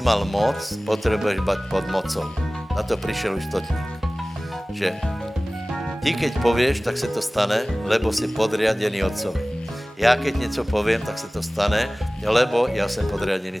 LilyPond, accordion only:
\new Staff \with { instrumentName = "Accordion" } { \time 4/4 \key gis \minor \tempo 4 = 181 r4 <e' gis' b'>8 r4. <e' gis' b'>8 r8 | r4 <dis' fis' b'>8 r4. <dis' fis' b'>8 r8 | r4 <dis' fis' b'>8 r4. <dis' fis' b'>8 r8 | r4 <e' gis' b'>8 r4. <e' gis' b'>8 r8 |
r4 <cis' fis' ais'>8 r4. <cis' fis' ais'>8 r8 | r4 <b dis' gis'>8 r4. <b dis' fis'>8 r8 | r4 <b dis' gis'>8 r4. <b dis' gis'>8 r8 | r4 <cis' e' gis'>8 r4. <cis' e' gis'>8 r8 |
r4 <cis' e' gis'>8 r4. <cis' e' gis'>8 r8 | r4 <b dis' gis'>8 r4. <b dis' gis'>8 r8 | }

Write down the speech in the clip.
mal moc, potřebuješ být pod mocou. Na to přišel už totník. Že ty, keď pověš, tak se to stane, lebo si podriadený otcovi. Já, keď něco povím, tak se to stane, lebo já jsem podriadený